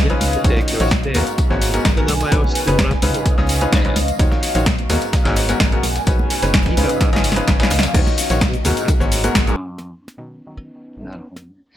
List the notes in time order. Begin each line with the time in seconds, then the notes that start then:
Already playing: C#2 C#4 B4 D#5 F5
0.10 C#3 C#4 D#4 F4 B4, closed hi-hat
0.21 C#2, open hi-hat, tambourine, high conga
0.33 closed hi-hat, tambourine
0.44 D#2 D#3 D#4 F4 F#4 C#5, kick, closed hi-hat, tambourine
0.57 snare, high conga
0.68 open hi-hat, tambourine
0.72 F#4
0.80 A#1 D#3 D#4 F4 F#4 C#5, snare, closed hi-hat, tambourine
0.91 kick, snare, closed hi-hat, tambourine
1.03 closed hi-hat, high conga
1.14 D#2 G#2 B3 F#4 G#4 A#4, open hi-hat, tambourine
1.27 closed hi-hat, tambourine
1.38 B3 A#4, kick, closed hi-hat, tambourine, high conga
1.50 G#1 G#2 B3 F#4 G#4 C#5, snare
1.62 open hi-hat, tambourine
1.70 G#2 B3 F#4 G#4 A#4 F#5 G#5, closed hi-hat
1.74 tambourine, high conga
1.85 G#1, kick, snare, closed hi-hat, tambourine
1.97 B2 B3 F#4 G#4 A#4, closed hi-hat
2.08 B1 C#4, open hi-hat, tambourine, high conga
2.13 B4
2.20 snare, closed hi-hat, tambourine
2.32 B1 B2 C#4 D#4 G#4 B4 D#5, kick, closed hi-hat, tambourine
2.44 high conga
2.55 open hi-hat, tambourine
2.67 F#1 B2 C#4 D#4 G#4 B4, closed hi-hat, tambourine
2.79 kick, snare, closed hi-hat, tambourine
2.91 kick, snare, closed hi-hat, high conga
3.02 C#2 C#3 C#4 D#4 F4 B4, open hi-hat, tambourine
3.14 closed hi-hat, tambourine
3.26 kick, closed hi-hat, tambourine, high conga
3.38 C#2 C#3 C#4 D#4 F4 D#5, snare
3.49 open hi-hat, tambourine
3.56 F5
3.61 C#3 C#4 D#4 F4 B4, closed hi-hat, tambourine, high conga
3.73 C#2, kick, snare, closed hi-hat, tambourine
3.85 C#3 C#4 D#4 F4 B4, closed hi-hat
3.96 C#2, open hi-hat, tambourine, high conga
4.08 closed hi-hat, tambourine
4.19 D#2 D#3 D#4 F4 F#4 C#5, kick, closed hi-hat, tambourine
4.32 snare, high conga
4.41 F#4, open hi-hat, tambourine
4.55 A#1 D#3 D#4 F4 F#4 C#5, snare, closed hi-hat, tambourine
4.66 kick, snare, closed hi-hat, tambourine
4.79 closed hi-hat, high conga
4.89 D#2 G#2 B3 F#4 G#4 A#4, snare, open hi-hat, tambourine
5.01 closed hi-hat, tambourine
5.13 B3, kick, snare, closed hi-hat, tambourine, high conga
5.20 F#5
5.25 G#1 G#2 B3 F#4 G#4 C#5, snare, tambourine
5.31 A#4
5.36 open hi-hat, tambourine
5.45 G#2 B3 F#4 G#4 A#4 G#5, closed hi-hat, tambourine, high conga
5.50 tambourine
5.60 G#1, kick, snare, closed hi-hat, tambourine
5.72 B2 B3 F#4 G#4 A#4, closed hi-hat
5.83 B1 C#4, open hi-hat, tambourine, high conga
5.96 snare, closed hi-hat, tambourine
6.06 B1 B2 C#4 D#4 G#4 B4, kick, closed hi-hat, tambourine
6.19 high conga
6.25 D#5
6.30 open hi-hat, tambourine
6.42 F#1 B2 C#4 D#4 G#4 B4, snare, closed hi-hat, tambourine
6.54 kick, snare, closed hi-hat, tambourine
6.65 kick, snare, closed hi-hat, high conga
6.77 C#2 C#3 C#4 D#4 F4 B4, open hi-hat, tambourine
6.89 closed hi-hat, tambourine
7.01 kick, snare, closed hi-hat, tambourine, high conga
7.13 G#1 C#3 C#4 D#4 F4 D#5, snare, closed hi-hat
7.16 snare
7.24 open hi-hat, tambourine
7.30 F5, snare
7.36 C#3 C#4 D#4 F4 B4, closed hi-hat, tambourine, high conga
7.48 G#1, kick, snare, closed hi-hat, tambourine
7.60 C#3 C#4 D#4 F4 B4, snare, closed hi-hat, tambourine
7.63 snare
7.70 C#2, snare, open hi-hat, tambourine, high conga
7.79 snare
7.83 snare, closed hi-hat, tambourine
7.94 D#2 D#3 D#4 F4 F#4 C#5, kick, closed hi-hat, crash, tambourine, cabasa
8.07 snare, high conga, cabasa
8.14 F#4
8.18 open hi-hat, tambourine, cabasa
8.29 A#1 D#3 D#4 F4 F#4 C#5, snare, closed hi-hat, tambourine, cabasa
8.41 kick, snare, closed hi-hat, tambourine, cabasa
8.53 closed hi-hat, high conga, cabasa
8.65 D#2 G#2 B3 F#4 G#4 A#4, open hi-hat, tambourine, cabasa
8.77 closed hi-hat, tambourine, cabasa
8.88 B3, kick, closed hi-hat, tambourine, high conga, cabasa
9.00 G#1 G#2 B3 F#4 G#4 A#4 C#5 F#5, snare, cabasa
9.12 open hi-hat, tambourine, cabasa
9.20 G#2 B3 F#4 G#4 A#4 G#5, closed hi-hat, tambourine
9.24 high conga, cabasa
9.35 G#1, kick, snare, closed hi-hat, tambourine, cabasa
9.47 B2 B3 F#4 G#4 A#4, closed hi-hat, cabasa